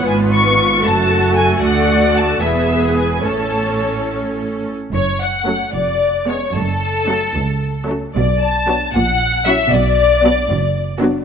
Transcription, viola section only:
\new Staff \with { instrumentName = "Viola section" } { \time 6/8 \key a \major \tempo 4. = 75 << { eis'4. fis'4. | fis'4. gis'4. | a'2~ a'8 r8 | \key fis \minor r4 a8 r4 b8 |
r4 a8 r4 a8 | r4 b8 r4 cis'8 | r4 b8 r4 b8 | } \\ { b4. a4.~ | a4. b4. | cis'2~ cis'8 r8 | r4 fis8 r4 gis8 |
r4 fis8 r4 fis8 | r4 fis8 r4 fis8 | r4 fis8 r4 fis8 | } >> }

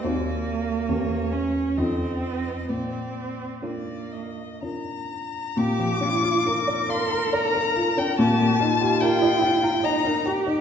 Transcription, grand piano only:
\new Staff \with { instrumentName = "Grand piano" } { \time 3/4 \key bes \major \tempo 4 = 69 <ees, c' ges' c''>4 <e, cis' g' bes'>4 <f, ees' f' a'>4 | bes,4 <d' f' bes'>4 <d' f' bes'>4 | bes,16 f16 d'16 f'16 bes'16 d''16 f''16 bes''16 d''16 bes'16 f'16 d'16 | bes,16 bes16 ees'16 g'16 bes'16 ees''16 g''16 bes''16 ees''16 bes'16 g'16 ees'16 | }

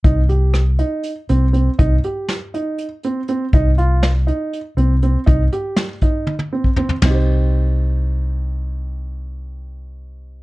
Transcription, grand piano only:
\new Staff \with { instrumentName = "Grand piano" } { \time 7/8 \key c \minor \tempo 4 = 121 ees'8 g'4 ees'4 c'8 c'8 | ees'8 g'4 ees'4 c'8 c'8 | ees'8 f'4 ees'4 c'8 c'8 | ees'8 g'4 ees'4 c'8 c'8 |
<c' ees' g' c''>2.~ <c' ees' g' c''>8~ | <c' ees' g' c''>2.~ <c' ees' g' c''>8 | }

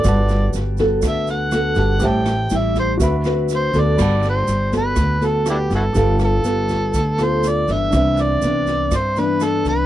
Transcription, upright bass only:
\new Staff \with { instrumentName = "Upright bass" } { \clef bass \time 4/4 \key g \major \tempo 4 = 122 g,,4 g,,4 d,4. g,,8 | a,,4 a,,4 d,4. d,8 | g,,4 g,,4 d,4. g,,8 | g,,4 g,,4 d,4. g,,8 |
c,4 c,4 g,4. c,8 | }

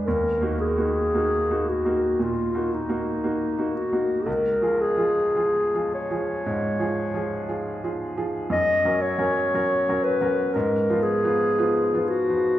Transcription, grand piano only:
\new Staff \with { instrumentName = "Grand piano" } { \time 4/4 \key ees \minor \tempo 4 = 58 \tuplet 3/2 { ees,8 <bes ees' ges'>8 <bes ees' ges'>8 <bes ees' ges'>8 <bes ees' ges'>8 <bes ees' ges'>8 bes,8 <bes ees' ges'>8 <bes ees' ges'>8 <bes ees' ges'>8 <bes ees' ges'>8 <bes ees' ges'>8 } | \tuplet 3/2 { des,8 <f f' aes'>8 <f f' aes'>8 <f f' aes'>8 <f f' aes'>8 <f f' aes'>8 aes,8 <f f' aes'>8 <f f' aes'>8 <f f' aes'>8 <f f' aes'>8 <f f' aes'>8 } | \tuplet 3/2 { ges,8 <ges des' bes'>8 <ges des' bes'>8 <ges des' bes'>8 <ges des' bes'>8 <ges des' bes'>8 aes,8 <f ces' f'>8 <f ces' f'>8 <f ces' f'>8 <f ces' f'>8 <f ces' f'>8 } | }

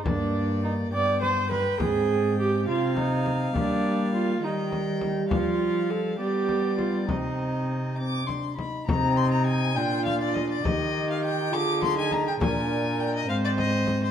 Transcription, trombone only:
\new Staff \with { instrumentName = "Trombone" } { \time 6/8 \key c \minor \tempo 4. = 68 bes4. b4 r8 | c'4. c'4. | bes4. g4.~ | g4. b4. |
c'4. c'8 d'8 ees'8 | c'4. d'4. | ees'4. f'8. ees'8. | d'4. c'4. | }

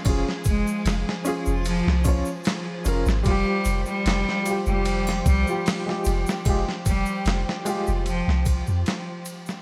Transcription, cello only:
\new Staff \with { instrumentName = "Cello" } { \clef bass \time 4/4 \key f \minor \tempo 4 = 75 r8 aes8. r8. f8. r4 r16 | g8. g4 g8. g8. r8. | r8 g8. r8. f8. r4 r16 | }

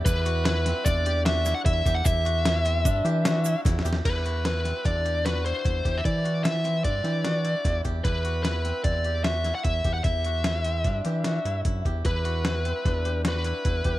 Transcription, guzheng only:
\new Staff \with { instrumentName = "Guzheng" } { \time 5/4 \key e \minor \tempo 4 = 150 e'8 fis'8 e'8 c'8 d'8 g'8 fis'8 e'8 e'8 g'8 | e'8 fis'8 e'8 c'8 d'8 g'8 fis'8 e'8 e'8 g'8 | e'8 fis'8 e'8 c'8 d'8 g'8 fis'8 e'8 e'8 g'8 | e'8 fis'8 e'8 c'8 d'8 g'8 fis'8 e'8 e'8 g'8 |
e'8 fis'8 e'8 c'8 e'8 g'8 fis'8 e'8 e'8 g'8 | e'8 fis'8 e'8 c'8 d'8 g'8 fis'8 e'8 e'8 g'8 | e'8 fis'8 e'8 c'8 d'8 g'8 fis'8 e'8 e'8 g'8 | }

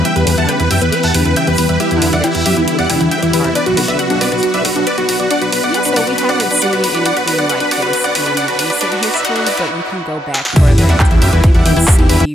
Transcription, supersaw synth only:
\new Staff \with { instrumentName = "Supersaw synth" } { \time 4/4 \key e \minor \tempo 4 = 137 <e'' g''>16 b'16 b'16 <fis'' a''>16 b'16 b'16 <e'' g''>16 b'16 b'16 <fis'' a''>16 b'16 b'16 <e'' g''>16 b'16 b'16 b'16 | <g' e''>16 e'16 e'16 <d'' fis''>16 e'16 e'16 <g' e''>16 e'16 e'16 <d'' fis''>16 e'16 e'16 <e'' g''>16 e'16 e'16 e'16 | <b' d''>16 fis'16 fis'16 <b' e''>16 fis'16 fis'16 <b' d''>16 fis'16 fis'16 <b' e''>16 fis'16 fis'16 <b' d''>16 fis'16 fis'16 fis'16 | <d'' fis''>16 b'16 b'16 <d'' fis''>16 b'16 b'16 <d'' fis''>16 b'16 b'16 <d'' fis''>16 b'16 b'16 <d'' fis''>16 b'16 b'16 b'16 |
<d'' fis''>16 b'16 b'16 <d'' fis''>16 b'16 b'16 <d'' fis''>16 b'16 b'16 <d'' fis''>16 b'16 b'16 <d'' fis''>16 b'16 b'16 b'16 | <b' d''>16 fis'16 fis'16 <b' e''>16 fis'16 fis'16 <b' d''>16 fis'16 r2 | <g' e''>16 e'16 e'16 <d'' fis''>16 e'16 e'16 <g' e''>16 e'16 e'16 <d'' fis''>16 e'16 e'16 <g' e''>16 e'16 e'16 e'16 | }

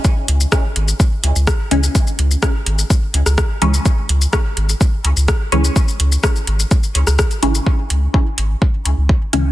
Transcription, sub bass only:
\new Staff \with { instrumentName = "Sub bass" } { \clef bass \time 4/4 \key cis \minor \tempo 4 = 126 r8 cis,16 r8. gis,,16 r8. cis,16 cis,16 r8 cis,16 r16 | r8 cis,16 r8. gis,,16 r8. cis,16 cis,16 r8 cis,16 r16 | r8 cis,16 r8. gis,,16 r8. cis,16 cis,16 r8 cis,16 r16 | r8 cis,16 r8. gis,,16 r8. cis,16 cis,16 r8 gis,,16 r16 |
r8 cis,16 r8. gis,,16 r8. cis,16 cis,16 r8 cis,16 r16 | }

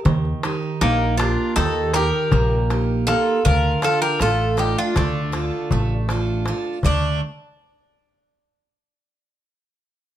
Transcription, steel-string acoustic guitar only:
\new Staff \with { instrumentName = "Steel-string acoustic guitar" } { \time 9/8 \key d \phrygian \tempo 4. = 53 ees8 <ees' g' bes'>8 bes8 g'8 ees8 <ees' g' bes'>8 bes8 <ees' g'>8 <bes ees' g'>8 | d8 <d' f' a'>8 a8 <d' f' a'>8 d8 <d' f' a'>8 a8 <d' f' a'>8 <d' f' a'>8 | <d a>8 r1 | }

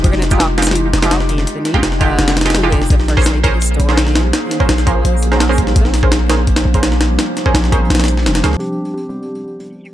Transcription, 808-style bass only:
\new Staff \with { instrumentName = "808-style bass" } { \clef bass \time 4/4 \key bes \dorian \tempo 4 = 168 f,,2~ f,,8 f,,4. | r4 f,,4 f,,2 | bes,,2~ bes,,8 bes,,4. | r4 bes,,4 bes,,2 |
bes,,2~ bes,,8 bes,,4. | r4 bes,,4 bes,,4 f,,8 des,8 | }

